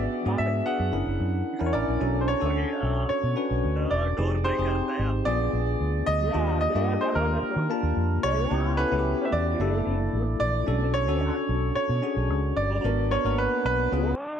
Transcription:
Already playing: B3 D4 F#4 G#4 D5
0.25 G#2 B3 D4 F#4 G#4
0.38 G#2 E5
0.66 B3 D4 F#4 G#4 F#5
0.80 F#2
0.92 F#1 C#4 D4 E4 A#4
1.07 F#1
1.20 F#2
1.59 E2 C#4 D4 E4 A#4
1.66 C#5
1.73 A1 C#4 D4 E4 A#4 D5
1.88 A#1
2.00 B1 C#4 D4 F#4 A4
2.21 C5
2.28 C#5
2.40 D2 C#4 D4 F#4 A4
2.83 B1
3.09 C#5, muted fingered electric bass stroke
3.24 B2
3.36 C#4 D4 F#4 B4
3.51 B1
3.64 D2
3.91 E1 D5
4.18 F1 C4 D#4 G4 G#4
4.44 C4 D#4 G4 G#4 C5
4.58 F1 C4 D#4 G4 G#4
4.99 G#1
5.25 A#1 B3 D4 F4 G#4 D5
5.53 A#1
5.81 D2
6.06 D2 D#5
6.33 D#2 A#3 D4 F4 G4
6.61 D#5
6.75 G2 A#3 D4 F4 G4
7.01 C5
7.15 D#2 A#4
7.56 D#3
7.70 A#3 D4 F4 A5
7.83 D#2
7.97 F2
8.23 C2 C#5
8.50 C#2 B3 C#4 E4 G4
8.77 B3 C#4 E4 A4 B4
8.91 C#2 B3 C#4 E4 F#4
8.99 G4
9.25 E5
9.32 E2 D5
9.60 F#1 A#3 D4 E4 A4
9.87 F#1
10.13 A1
10.40 A#1 D5
10.66 B1 C#4 D4 F#4 A4
10.94 C#5
11.08 D2 C#4 D4 F#4 A4
11.49 B1
11.75 C#5, muted fingered electric bass stroke
11.89 B2
12.02 C#4 D4 F#4 G#4
12.17 B1
12.30 C#2
12.57 G1 D5
12.84 G#1 B3 D4 F#4 A#4
13.11 B3 D4 F#4 A#4 C#5
13.24 G#1 A#3 D4 F#4 A#4
13.31 B3
13.38 B4
13.65 B1 B4
13.92 C#2 B3 C#4 F4 G#4

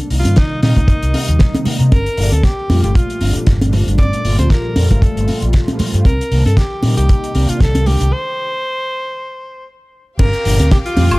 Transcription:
0.10 C2 C3 D#3 G3 A#3 D#4, open hi-hat
0.19 F4
0.25 G2, closed hi-hat, high conga
0.36 D#4, kick, snare, closed hi-hat
0.61 A#2 C3 D#3 G3 A#3 D#4, snare, open hi-hat, high conga
0.76 C2, kick, closed hi-hat, low conga
0.88 kick, closed hi-hat
1.03 C2, closed hi-hat
1.14 open hi-hat, high conga
1.28 D#2, closed hi-hat
1.39 kick, snare, closed hi-hat
1.55 closed hi-hat, high conga
1.65 muted fingered electric bass stroke, open hi-hat, low conga
1.80 C3, closed hi-hat
1.92 G1 A#4, kick, closed hi-hat, high conga
2.06 closed hi-hat
2.17 G1 A#2 F3 G3 A3 D4, open hi-hat
2.32 D2 A4, closed hi-hat, high conga
2.43 G4, kick, snare, closed hi-hat
2.69 F2 A#2 F3 G3 A3 F4, open hi-hat, high conga
2.84 G1 G4, closed hi-hat
2.95 F4, kick, closed hi-hat
3.10 closed hi-hat
3.20 G1 A#2 F3 G3 A3 D4, open hi-hat, high conga
3.36 muted fingered electric bass stroke, closed hi-hat
3.47 G1, kick, snare, closed hi-hat
3.61 closed hi-hat, high conga
3.73 open hi-hat, low conga
3.87 G1, closed hi-hat
3.98 G1 D5, kick, closed hi-hat, high conga
4.13 closed hi-hat
4.24 G1 A#2 F3 G3 A3 F4, open hi-hat
4.39 D2 C5, closed hi-hat, high conga
4.50 A#4, kick, snare, closed hi-hat
4.75 F2 A#2 F3 G3 A3 F4, open hi-hat, high conga
4.90 G1 A#4, kick, closed hi-hat, low conga
5.02 A4, kick, closed hi-hat
5.16 G1, closed hi-hat
5.28 open hi-hat, high conga
5.42 A#1, closed hi-hat
5.53 kick, snare, closed hi-hat
5.68 closed hi-hat, high conga
5.79 muted fingered electric bass stroke, open hi-hat, low conga
5.94 G2, closed hi-hat
6.05 C2 A#4, kick, closed hi-hat, high conga
6.21 closed hi-hat
6.31 C2 C3 D#3 G3 A#3 D4, open hi-hat
6.46 G2 A4, closed hi-hat, high conga
6.57 G4, kick, snare, closed hi-hat
6.83 A#2 C3 D#3 G3 A#3 D#4, open hi-hat, high conga
6.97 C2 G4, closed hi-hat
7.09 kick, closed hi-hat
7.24 closed hi-hat
7.34 C2 C3 D#3 G3 A#3 D4, open hi-hat, high conga
7.49 F4, muted fingered electric bass stroke, closed hi-hat
7.60 C2 A4, kick, snare, closed hi-hat
7.75 closed hi-hat, high conga
7.86 G4, open hi-hat, low conga
8.01 C2, closed hi-hat
8.13 C5
10.19 G1 G4 A#4 F5 G5 D6, kick, closed hi-hat, crash, high conga
10.33 closed hi-hat
10.45 G1 A#2 F3 G3 A3 D4, open hi-hat
10.60 D2, closed hi-hat, high conga
10.71 G4, kick, snare, closed hi-hat
10.85 F4, closed hi-hat
10.97 F2 A#2 F3 G3 A3 F4, open hi-hat, high conga
11.11 G1, closed hi-hat, high woodblock

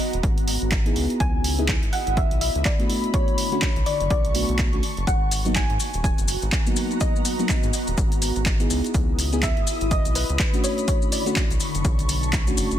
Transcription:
Already playing: B3 F#4 D#5 A#5
0.13 D#1, closed hi-hat
0.23 G#1, kick, closed hi-hat
0.38 closed hi-hat
0.48 open hi-hat
0.62 G#1, closed hi-hat
0.72 kick, clap, closed hi-hat
0.85 B3 D#4 E4 G#4, closed hi-hat
0.96 C#2 E4, open hi-hat
1.10 closed hi-hat
1.20 C#2 G#5, kick, closed hi-hat
1.44 D#5, open hi-hat
1.58 B3 D#4 E4 G#4, closed hi-hat
1.68 kick, clap, closed hi-hat
1.83 G#1 B5, closed hi-hat
1.93 F#5, open hi-hat
2.07 G#1, closed hi-hat
2.17 E5, kick, closed hi-hat
2.31 B1, closed hi-hat
2.41 E5, open hi-hat
2.55 C#2, closed hi-hat
2.65 D5, kick, clap, closed hi-hat
2.79 A3 B3 D4 F#4, closed hi-hat
2.90 D3, open hi-hat
3.04 closed hi-hat
3.10 C#5 C#6, kick, closed hi-hat
3.28 closed hi-hat
3.38 open hi-hat
3.52 A3 C#4 D4 F#4, closed hi-hat
3.62 kick, clap, closed hi-hat
3.76 B1, closed hi-hat
3.86 D5 A5, open hi-hat
4.00 F#1, closed hi-hat
4.10 B1 D5, kick, closed hi-hat
4.25 closed hi-hat
4.34 A3 B3 D4 F#4, open hi-hat
4.49 B1, closed hi-hat
4.59 kick, clap, closed hi-hat
4.73 A3 C#4 D4 F#4, closed hi-hat
4.83 open hi-hat
4.97 F#1, closed hi-hat
5.07 G#1 F#4 F#5, kick, closed hi-hat, maracas
5.31 open hi-hat, maracas
5.45 F#3 A#3 B3 D#4, closed hi-hat, maracas
5.55 G#5, kick, clap, closed hi-hat, maracas
5.70 G#2, closed hi-hat
5.76 B3, open hi-hat, maracas
5.86 A#5
5.94 D#1, closed hi-hat, maracas
6.04 G#5, kick, closed hi-hat, maracas
6.18 F#1, closed hi-hat, maracas
6.28 open hi-hat, maracas
6.42 G#1, closed hi-hat, maracas
6.52 kick, clap, closed hi-hat, maracas
6.66 F#3 A#3 B3 D#4, closed hi-hat, maracas
6.76 open hi-hat, maracas
6.91 closed hi-hat, maracas
7.00 D#5, kick, closed hi-hat, maracas
7.16 maracas
7.25 open hi-hat, maracas
7.39 F#3 A#3 B3 D#4, closed hi-hat, maracas
7.49 kick, clap, closed hi-hat, maracas
7.63 G#2, closed hi-hat, maracas
7.73 open hi-hat, maracas
7.87 D#1, closed hi-hat, maracas
7.97 G#1, kick, closed hi-hat, maracas
8.12 closed hi-hat, maracas
8.22 open hi-hat, maracas
8.36 G#1, closed hi-hat, maracas
8.46 kick, clap, closed hi-hat, maracas
8.60 B3 D#4 E4 G#4, closed hi-hat, maracas
8.70 C#2 E4, open hi-hat, maracas
8.84 D#6, closed hi-hat, maracas
8.94 C#2, kick, closed hi-hat, maracas
9.19 open hi-hat, maracas
9.32 B3 D#4 E4 G#4, closed hi-hat, maracas
9.38 B5
9.43 E5, kick, clap, closed hi-hat, maracas
9.57 G#1, closed hi-hat
9.67 open hi-hat, maracas
9.81 G#1, closed hi-hat, maracas
9.91 D#5, kick, closed hi-hat, maracas
10.05 B1, closed hi-hat, maracas
10.15 B4, open hi-hat, maracas
10.29 C#2, closed hi-hat, maracas
10.39 kick, clap, closed hi-hat, maracas
10.53 A3 C#4 D4 F#4, closed hi-hat, maracas
10.64 D3 C#5, open hi-hat, maracas
10.78 closed hi-hat, maracas
10.88 C#5, kick, closed hi-hat, maracas
10.94 C#6
11.02 maracas
11.12 D5, open hi-hat, maracas
11.26 A3 C#4 D4 F#4, closed hi-hat, maracas
11.36 kick, clap, closed hi-hat, maracas
11.51 B1, closed hi-hat, maracas
11.60 A5, open hi-hat, maracas
11.75 F#1, closed hi-hat, maracas
11.85 B1, kick, closed hi-hat, maracas
11.99 closed hi-hat, maracas
12.09 B1, open hi-hat, maracas
12.23 closed hi-hat, maracas
12.33 kick, clap, closed hi-hat, maracas
12.47 A3 C#4 D4 F#4, closed hi-hat, maracas
12.57 F#1, open hi-hat, maracas
12.71 F#1, closed hi-hat, maracas

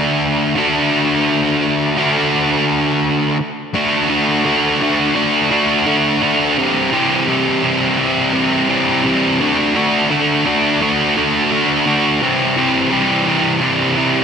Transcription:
Already playing: D3 A3 D4 F#4
0.56 D3 A3 D4 F#4
1.97 D3 A3 D4 F#4
3.74 D3 A3 D4 F#4
4.09 D3 A3 D4 F#4
4.44 D3 A3 D4 F#4
4.81 D3 A3 D4 F#4
5.15 D3 A3 D4 F#4
5.51 D3 A3 D4 F#4
5.86 D3 A3 D4 F#4
6.22 D3 A3 D4 F#4
6.58 C3 E3 G3 C4 G4
6.92 C3 E3 G3 C4 G4
7.27 C3 E3 G3 C4 G4
7.63 C3 E3 G3 C4 G4
7.98 C3 E3 G3 C4 G4
8.33 C3 E3 G3 C4 G4
8.69 C3 E3 G3 C4 G4
9.04 C3 E3 G3 C4 G4
9.40 D3 A3 D4 F#4
9.76 D3 A3 D4 F#4
10.10 D3 A3 D4 F#4
10.46 D3 A3 D4 F#4
10.81 D3 A3 D4 F#4
11.16 D3 A3 D4 F#4
11.51 D3 A3 D4 F#4
11.86 D3 A3 D4 F#4
12.21 C3 E3 G3 C4 G4
12.56 C3 E3 G3 C4 G4
12.91 C3 E3 G3 C4 G4
13.27 C3 E3 G3 C4 G4
13.62 C3 E3 G3 C4 G4
13.97 C3 E3 G3 C4 G4

